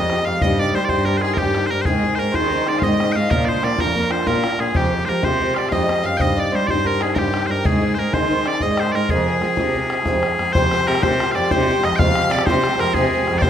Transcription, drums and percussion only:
0.02 bodhran
0.10 bodhran
0.41 bodhran
0.59 bodhran
0.89 bodhran
1.06 bodhran
1.21 bodhran
1.37 bodhran
1.46 bodhran
1.55 bodhran
1.85 bodhran
2.03 bodhran
2.34 bodhran
2.51 bodhran
2.67 bodhran
2.82 bodhran
2.92 bodhran
3.00 bodhran
3.31 bodhran
3.48 bodhran
3.63 bodhran
3.78 bodhran
3.95 bodhran
4.11 bodhran
4.27 bodhran
4.35 bodhran
4.44 bodhran
4.59 bodhran
4.75 bodhran
4.92 bodhran
5.23 bodhran
5.41 bodhran
5.56 bodhran
5.72 bodhran
5.89 bodhran
6.20 bodhran
6.38 bodhran
6.68 bodhran
6.85 bodhran
7.01 bodhran
7.16 bodhran
7.26 bodhran
7.34 bodhran
7.65 bodhran
7.83 bodhran
8.13 bodhran
8.30 bodhran
8.46 bodhran
8.61 bodhran
8.69 bodhran
8.77 bodhran
9.09 bodhran
9.26 bodhran
9.42 bodhran
9.57 bodhran
9.75 bodhran
9.90 bodhran
10.06 bodhran
10.14 bodhran
10.23 bodhran
10.39 bodhran
10.55 bodhran
10.71 bodhran
10.88 bodhran
10.95 bodhran
11.03 bodhran
11.12 bodhran
11.20 bodhran
11.36 bodhran
11.51 bodhran
11.60 bodhran
11.69 bodhran
11.84 bodhran
11.92 bodhran
11.99 bodhran
12.15 bodhran
12.31 bodhran
12.39 bodhran
12.47 bodhran
12.55 bodhran
12.64 bodhran
12.79 bodhran
12.94 bodhran
13.04 bodhran
13.11 bodhran
13.28 bodhran
13.35 bodhran
13.42 bodhran

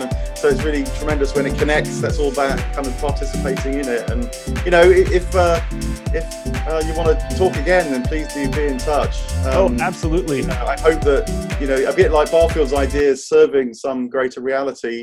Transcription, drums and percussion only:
0.01 closed hi-hat, shaker
0.11 kick, closed hi-hat, shaker
0.26 closed hi-hat
0.36 open hi-hat, shaker
0.50 closed hi-hat, shaker
0.60 kick, clap, closed hi-hat, shaker
0.75 closed hi-hat
0.86 open hi-hat, shaker
1.00 closed hi-hat, shaker
1.10 kick, clap, closed hi-hat, shaker
1.25 closed hi-hat
1.35 open hi-hat, high tom, shaker
1.50 closed hi-hat, high tom, shaker
1.59 kick, clap, closed hi-hat, mid tom, shaker
1.74 closed hi-hat, mid tom
1.85 open hi-hat, shaker
1.99 closed hi-hat, mid tom, shaker
2.10 kick, closed hi-hat, crash, shaker
2.24 closed hi-hat
2.34 open hi-hat, shaker
2.49 shaker
2.59 kick, clap, closed hi-hat, shaker
2.73 closed hi-hat
2.84 open hi-hat, shaker
2.98 closed hi-hat, shaker
3.09 kick, closed hi-hat, shaker
3.23 closed hi-hat
3.34 open hi-hat, shaker
3.48 shaker
3.58 kick, clap, closed hi-hat, shaker
3.73 closed hi-hat
3.83 open hi-hat, shaker
3.97 closed hi-hat, shaker
4.08 kick, closed hi-hat, shaker
4.22 closed hi-hat
4.33 open hi-hat, shaker
4.47 closed hi-hat, shaker
4.57 kick, clap, closed hi-hat, shaker
4.72 closed hi-hat
4.82 open hi-hat, shaker
4.97 closed hi-hat, shaker
5.07 kick, clap, closed hi-hat, shaker
5.21 closed hi-hat
5.32 open hi-hat, shaker
5.46 shaker
5.56 kick, clap, closed hi-hat, shaker
5.71 closed hi-hat
5.81 open hi-hat, shaker
5.96 closed hi-hat, shaker
6.06 kick, closed hi-hat, shaker
6.21 closed hi-hat
6.31 open hi-hat, shaker
6.46 shaker
6.55 kick, clap, closed hi-hat, shaker
6.70 closed hi-hat
6.81 open hi-hat, shaker
6.95 closed hi-hat, shaker
7.05 kick, closed hi-hat, shaker
7.20 closed hi-hat
7.30 open hi-hat, shaker
7.45 shaker
7.55 kick, clap, closed hi-hat, shaker
7.69 closed hi-hat
7.80 open hi-hat, shaker
7.94 closed hi-hat, shaker
8.05 kick, closed hi-hat, shaker
8.19 closed hi-hat
8.29 open hi-hat, shaker
8.44 closed hi-hat, shaker
8.54 kick, clap, closed hi-hat, shaker
8.69 closed hi-hat
8.79 open hi-hat, shaker
8.93 closed hi-hat, shaker
9.03 kick, clap, closed hi-hat, shaker
9.18 closed hi-hat
9.29 open hi-hat, shaker
9.43 shaker
9.53 kick, clap, closed hi-hat, shaker
9.68 closed hi-hat
9.78 open hi-hat, shaker
9.92 closed hi-hat, shaker
10.03 kick, closed hi-hat, shaker
10.17 closed hi-hat
10.28 open hi-hat, shaker
10.42 shaker
10.52 kick, clap, closed hi-hat, shaker
10.67 closed hi-hat
10.77 open hi-hat, shaker
10.92 closed hi-hat, shaker
11.02 kick, closed hi-hat, shaker
11.16 closed hi-hat
11.27 open hi-hat, shaker
11.41 shaker
11.51 kick, clap, closed hi-hat, shaker
11.66 closed hi-hat
11.76 open hi-hat, shaker
11.91 closed hi-hat, shaker
12.01 kick, closed hi-hat, shaker
12.16 closed hi-hat
12.26 open hi-hat, shaker
12.40 closed hi-hat, shaker
12.50 kick, clap, closed hi-hat, shaker
12.65 closed hi-hat
12.76 open hi-hat, shaker
12.90 closed hi-hat, shaker

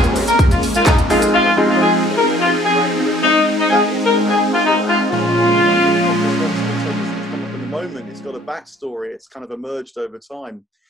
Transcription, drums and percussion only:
0.04 closed hi-hat, shaker
0.16 open hi-hat, shaker
0.28 closed hi-hat, shaker
0.39 kick, closed hi-hat, shaker
0.51 closed hi-hat, shaker
0.63 open hi-hat, shaker
0.75 closed hi-hat, shaker
0.86 kick, snare, clap, closed hi-hat, shaker
0.98 closed hi-hat, shaker
1.10 open hi-hat, shaker
1.22 closed hi-hat, shaker

